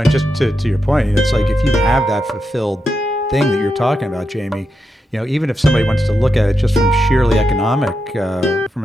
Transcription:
0, 0, Header, 1, 4, 480
1, 0, Start_track
1, 0, Tempo, 1113173
1, 25, Time_signature, 10, 3, 24, 8
1, 3736, End_track
2, 0, Start_track
2, 0, Title_t, "Qanun"
2, 0, Program_c, 0, 107
2, 22, Note_on_c, 0, 74, 92
2, 505, Note_on_c, 0, 72, 83
2, 519, Note_off_c, 0, 74, 0
2, 716, Note_off_c, 0, 72, 0
2, 718, Note_on_c, 0, 72, 66
2, 749, Note_on_c, 0, 70, 82
2, 1173, Note_off_c, 0, 72, 0
2, 1234, Note_on_c, 0, 68, 76
2, 1243, Note_off_c, 0, 70, 0
2, 1473, Note_on_c, 0, 67, 67
2, 1499, Note_off_c, 0, 68, 0
2, 2014, Note_off_c, 0, 67, 0
2, 2439, Note_on_c, 0, 72, 90
2, 2915, Note_on_c, 0, 70, 88
2, 2929, Note_off_c, 0, 72, 0
2, 3153, Note_on_c, 0, 68, 83
2, 3402, Note_off_c, 0, 70, 0
2, 3634, Note_on_c, 0, 67, 82
2, 3660, Note_off_c, 0, 68, 0
2, 3736, Note_off_c, 0, 67, 0
2, 3736, End_track
3, 0, Start_track
3, 0, Title_t, "Upright bass"
3, 0, Program_c, 1, 32
3, 28, Note_on_c, 1, 31, 83
3, 825, Note_off_c, 1, 31, 0
3, 2432, Note_on_c, 1, 31, 76
3, 3228, Note_off_c, 1, 31, 0
3, 3736, End_track
4, 0, Start_track
4, 0, Title_t, "Darbuka"
4, 28, Note_on_c, 9, 64, 98
4, 71, Note_off_c, 9, 64, 0
4, 272, Note_on_c, 9, 62, 23
4, 315, Note_off_c, 9, 62, 0
4, 751, Note_on_c, 9, 63, 54
4, 794, Note_off_c, 9, 63, 0
4, 869, Note_on_c, 9, 62, 24
4, 912, Note_off_c, 9, 62, 0
4, 989, Note_on_c, 9, 63, 65
4, 1033, Note_off_c, 9, 63, 0
4, 1227, Note_on_c, 9, 62, 24
4, 1270, Note_off_c, 9, 62, 0
4, 1470, Note_on_c, 9, 63, 64
4, 1513, Note_off_c, 9, 63, 0
4, 1950, Note_on_c, 9, 63, 59
4, 1993, Note_off_c, 9, 63, 0
4, 2432, Note_on_c, 9, 64, 75
4, 2475, Note_off_c, 9, 64, 0
4, 2671, Note_on_c, 9, 62, 22
4, 2714, Note_off_c, 9, 62, 0
4, 3155, Note_on_c, 9, 63, 59
4, 3198, Note_off_c, 9, 63, 0
4, 3276, Note_on_c, 9, 62, 22
4, 3319, Note_off_c, 9, 62, 0
4, 3395, Note_on_c, 9, 63, 67
4, 3438, Note_off_c, 9, 63, 0
4, 3635, Note_on_c, 9, 62, 20
4, 3678, Note_off_c, 9, 62, 0
4, 3736, End_track
0, 0, End_of_file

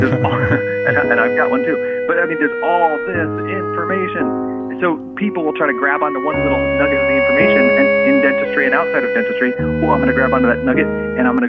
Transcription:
0, 0, Header, 1, 3, 480
1, 0, Start_track
1, 0, Key_signature, 5, "minor"
1, 0, Tempo, 1086957
1, 921, Tempo, 1043478
1, 1405, Time_signature, 3, 2, 24, 8
1, 2361, Tempo, 1113173
1, 2841, Tempo, 1069519
1, 3801, Tempo, 1136364
1, 5031, End_track
2, 0, Start_track
2, 0, Title_t, "Clarinet"
2, 0, Program_c, 0, 71
2, 0, Note_on_c, 0, 71, 59
2, 918, Note_on_c, 0, 70, 54
2, 924, Note_off_c, 0, 71, 0
2, 1402, Note_off_c, 0, 70, 0
2, 1405, Note_on_c, 0, 68, 59
2, 2108, Note_off_c, 0, 68, 0
2, 2355, Note_on_c, 0, 66, 58
2, 2832, Note_on_c, 0, 73, 81
2, 2839, Note_off_c, 0, 66, 0
2, 3792, Note_on_c, 0, 71, 65
2, 3799, Note_off_c, 0, 73, 0
2, 4259, Note_off_c, 0, 71, 0
2, 4261, Note_on_c, 0, 71, 70
2, 4757, Note_on_c, 0, 70, 47
2, 4763, Note_off_c, 0, 71, 0
2, 5031, Note_off_c, 0, 70, 0
2, 5031, End_track
3, 0, Start_track
3, 0, Title_t, "Grand piano"
3, 0, Program_c, 1, 0
3, 0, Note_on_c, 1, 44, 35
3, 39, Control_c, 1, 64, 127
3, 434, Note_off_c, 1, 44, 0
3, 456, Note_on_c, 1, 59, 27
3, 456, Note_on_c, 1, 63, 25
3, 460, Note_on_c, 1, 68, 26
3, 1391, Note_off_c, 1, 59, 0
3, 1391, Note_off_c, 1, 63, 0
3, 1392, Note_off_c, 1, 68, 0
3, 1406, Note_on_c, 1, 44, 37
3, 1413, Control_c, 1, 64, 0
3, 1498, Control_c, 1, 64, 127
3, 1872, Note_off_c, 1, 44, 0
3, 1891, Note_on_c, 1, 60, 30
3, 1891, Note_on_c, 1, 63, 29
3, 1892, Note_on_c, 1, 66, 34
3, 2824, Note_off_c, 1, 60, 0
3, 2824, Note_off_c, 1, 63, 0
3, 2825, Note_off_c, 1, 66, 0
3, 2844, Note_on_c, 1, 37, 47
3, 2847, Control_c, 1, 64, 0
3, 2910, Control_c, 1, 64, 127
3, 3307, Note_off_c, 1, 37, 0
3, 3321, Note_on_c, 1, 56, 34
3, 3325, Note_on_c, 1, 64, 34
3, 3325, Note_on_c, 1, 68, 40
3, 4255, Note_off_c, 1, 56, 0
3, 4256, Note_off_c, 1, 64, 0
3, 4256, Note_off_c, 1, 68, 0
3, 4273, Note_on_c, 1, 39, 38
3, 4279, Control_c, 1, 64, 0
3, 4363, Control_c, 1, 64, 127
3, 4748, Note_off_c, 1, 39, 0
3, 4761, Note_on_c, 1, 56, 27
3, 4763, Note_on_c, 1, 63, 27
3, 4765, Note_on_c, 1, 68, 29
3, 5031, Note_off_c, 1, 56, 0
3, 5031, Note_off_c, 1, 63, 0
3, 5031, Note_off_c, 1, 68, 0
3, 5031, End_track
0, 0, End_of_file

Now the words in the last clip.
All, and, and I've got one too. But I mean, there's all this information so people will try to grab onto one little nugget of the information and in dentistry and outside of dentistry oh i'm going to grab onto that nugget and i'm going